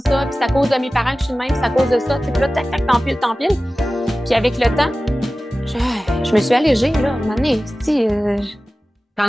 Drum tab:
HH |x-x-x-x-x-x-x-x-|x-x-x-x-x-x-x-o-|x-x-x-x-x-x-x-o-|x-x-x-o-x-x-x-o-|
SD |----oo-----oo-oo|----oo------o--o|----oo------o-oo|----oo-----oo-o-|
BD |o--o----o-o-----|o--o----o-o-----|o--o----o-o-----|o--o--o-o-o---o-|